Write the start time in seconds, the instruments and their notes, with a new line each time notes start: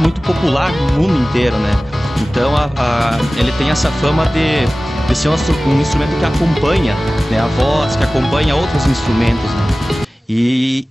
0.04 picked electric bass C#2, clean electric guitar E4, kick, floor tom
0.24 picked electric bass C#2, overdriven electric guitar E3 G#3 C#4 G#4, clean electric guitar E4, mid tom
0.36 floor tom
0.47 picked electric bass B1, clean electric guitar C#5
0.66 picked electric bass C#2, overdriven electric guitar E3 G#3 C#4 G#4, clean electric guitar B4, floor tom
0.88 picked electric bass C#2, kick, floor tom
0.99 mid tom
1.09 picked electric bass C#2, overdriven electric guitar E3 G#3 C#4 G#4
1.29 picked electric bass C#2
1.41 floor tom
1.51 picked electric bass C#2, overdriven electric guitar E3 G#3 C#4 G#4
1.73 picked electric bass C#2, kick, floor tom
1.93 picked electric bass C#2, overdriven electric guitar E3 G#3 C#4 G#4, mid tom
2.04 floor tom
2.14 picked electric bass C#2, snare
2.25 mid tom
2.34 picked electric bass C#2, overdriven electric guitar E3 G#3 C#4 G#4, floor tom
2.47 mid tom
2.57 picked electric bass C#3, kick, floor tom
2.68 mid tom
2.76 picked electric bass C#2, overdriven electric guitar E3 G#3 C#4 G#4
2.98 picked electric bass C#2, snare
3.11 snare
3.19 overdriven electric guitar E3 G#3 C#4 G#4, clean electric guitar B4, snare
3.32 snare
3.40 picked electric bass B1, overdriven electric guitar B2 F#3 B3 D4, string machine F#4 D5 B5 D6, clean electric guitar D5, kick, floor tom, crash
3.61 picked electric bass B1, overdriven electric guitar B3
3.72 floor tom
3.82 picked electric bass B1, overdriven electric guitar D4, kick, snare
4.03 picked electric bass B1, overdriven electric guitar F#3, floor tom
4.24 picked electric bass B1, overdriven electric guitar B3, clean electric guitar E5, kick, floor tom, mid tom
4.35 floor tom
4.46 picked electric bass B1, overdriven electric guitar F#4
4.56 floor tom, mid tom
4.66 picked electric bass B1, overdriven electric guitar D4, kick, snare
4.87 picked electric bass C#2, overdriven electric guitar F#4
4.98 floor tom
5.07 picked electric bass D2, overdriven electric guitar D3 F#3 A3 D4, clean electric guitar D5, string machine A5 D6, kick, floor tom
5.30 overdriven electric guitar A3, clean electric guitar B4
5.40 floor tom
5.49 picked electric bass D2, overdriven electric guitar D4, clean electric guitar A4, kick, snare, floor tom
5.71 picked electric bass D2, overdriven electric guitar A3, floor tom, mid tom
5.92 picked electric bass D2, overdriven electric guitar A3, kick, floor tom, mid tom
6.02 floor tom
6.13 picked electric bass D2, overdriven electric guitar F#4
6.23 floor tom, mid tom
6.34 picked electric bass D2, overdriven electric guitar D4, kick, snare, floor tom
6.55 picked electric bass G#1, overdriven electric guitar F#4, clean electric guitar A4, mid tom
6.66 floor tom
6.75 picked electric bass A1, overdriven electric guitar A2 E3 A3 C#4 E4, string machine C#5 E6, kick, floor tom
6.97 picked electric bass A1, overdriven electric guitar A3
7.08 floor tom
7.18 picked electric bass A1, overdriven electric guitar C#4, kick, snare
7.39 picked electric bass A1, overdriven electric guitar E3, floor tom
7.59 picked electric bass A1, overdriven electric guitar A3, clean electric guitar C#5, kick, floor tom, mid tom
7.70 floor tom
7.80 picked electric bass A1, overdriven electric guitar F#4, clean electric guitar E5
7.91 floor tom, mid tom
8.02 picked electric bass A1, overdriven electric guitar C#4, clean electric guitar E5, kick, snare
8.22 picked electric bass A1, overdriven electric guitar F#4, clean electric guitar G#5
8.33 floor tom
8.42 picked electric bass E1, overdriven electric guitar E3 G#3 B3 E4, string machine G#4 E5 B5, kick, floor tom
8.63 overdriven electric guitar B3
8.75 floor tom
8.85 picked electric bass E1, overdriven electric guitar E4, kick, snare, floor tom
9.06 picked electric bass E1, overdriven electric guitar E3, floor tom, mid tom
9.26 picked electric bass E1, overdriven electric guitar B3, kick, floor tom, mid tom
9.38 floor tom
9.47 picked electric bass E1, overdriven electric guitar G#4
9.58 floor tom, mid tom
9.69 picked electric bass E1, overdriven electric guitar E4, kick, snare
9.81 snare
9.89 picked electric bass E1, overdriven electric guitar G#4, clean electric guitar G#4, snare
10.02 snare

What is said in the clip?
muito popular no mundo inteiro, né? Então a, a, ele tem essa fama de, de ser um, um, instrumento que acompanha, né? A voz, que acompanha outros instrumentos, né? E,